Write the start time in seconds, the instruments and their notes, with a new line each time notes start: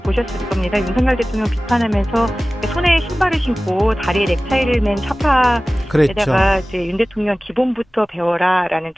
Already playing: grand piano G#3 C4 F4 G4
0.04 grand piano G#3 C4 F4 G4, supersaw synth G#3 C4 F4 G4 C5, kick, closed hi-hat
0.17 closed hi-hat
0.28 detuned saw bass F1, open hi-hat
0.39 grand piano G#3 C4 F4 G4, supersaw synth G#3 C4 F4 G4 C5, snare, closed hi-hat
0.52 kick, snare, closed hi-hat
0.63 finger snap, closed hi-hat
0.74 detuned saw bass F1, grand piano G#3 C4 F4 G4, supersaw synth G#3 C4 F4 G4 D#5, open hi-hat
0.87 detuned saw bass F1, closed hi-hat
0.99 kick, closed hi-hat
1.10 supersaw synth G#3 C4 F4 G4 A#4, closed hi-hat
1.22 detuned saw bass F1, open hi-hat
1.34 open hi-hat
1.45 kick, snare, closed hi-hat
1.57 supersaw synth G#3 C4 F4 G4 F5, closed hi-hat
1.69 detuned saw bass F2, finger snap, open hi-hat
1.81 closed hi-hat
1.92 grand piano G#2 G#3 C4 D#4 G#4, supersaw synth D#3 G#3 C4 G#4 C5, kick, closed hi-hat
2.04 closed hi-hat
2.16 detuned saw bass G#1, open hi-hat
2.27 grand piano G#2 G#3 C4 D#4 G#4, supersaw synth D#3 G#3 C4 G#4 C5, closed hi-hat
2.39 kick, snare, closed hi-hat
2.51 finger snap, closed hi-hat
2.62 detuned saw bass G#1, grand piano G#2 G#3 C4 D#4 G#4, supersaw synth D#3 G#3 C4 G#4 D#5, snare, open hi-hat
2.74 detuned saw bass G#1, closed hi-hat
2.86 kick, closed hi-hat
2.98 supersaw synth D#3 G#3 C4 G#4 A#4, open hi-hat
3.10 detuned saw bass G#1, open hi-hat
3.21 closed hi-hat
3.33 kick, snare, closed hi-hat
3.45 supersaw synth D#3 G#3 C4 G#4 F5, closed hi-hat
3.56 detuned saw bass G#2, finger snap, open hi-hat
3.68 closed hi-hat
3.79 grand piano C#3 G#3 C#4 F4 G#4, supersaw synth F3 G#3 C#4 G#4 C#5, kick, closed hi-hat
3.92 closed hi-hat
4.03 detuned saw bass C#2, open hi-hat
4.14 grand piano C#3 G#3 C#4 F4 G#4, supersaw synth F3 G#3 C#4 G#4 C#5, snare, closed hi-hat
4.27 kick, snare, closed hi-hat
4.39 finger snap, closed hi-hat
4.49 detuned saw bass C#2, grand piano C#3 G#3 C#4 F4 G#4, supersaw synth F3 G#3 C#4 G#4 D#5, open hi-hat
4.62 detuned saw bass C#2, closed hi-hat
4.74 kick, closed hi-hat
4.85 supersaw synth F3 G#3 C#4 G#4 A#4, closed hi-hat
4.97 detuned saw bass C#2, open hi-hat
5.09 open hi-hat
5.21 kick, snare, closed hi-hat
5.32 supersaw synth F3 G#3 C#4 G#4 A#4, closed hi-hat
5.43 detuned saw bass C#2, grand piano G#3 C#4 F4 G#4, finger snap, open hi-hat
5.56 closed hi-hat
5.66 detuned saw bass F1, grand piano G#3 C4 F4 G4, supersaw synth G#3 C4 F4 G4 C5, kick, snare, impact
6.36 detuned saw bass F1, grand piano G#3 C4 F4 G4, supersaw synth G#3 C4 F4 G4 C5, kick, crash